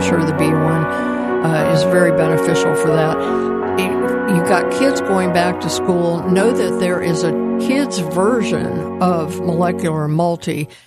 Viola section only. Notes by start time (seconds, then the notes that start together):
0.07 D4
0.38 B3 C#4
0.99 B3 D4
1.29 F#4
1.59 A#3
1.91 A#3
2.22 C#4
2.89 C#4
3.24 A#3
3.62 B3
4.41 C#4 F4
5.24 B3 D#4
6.17 A#3 C#4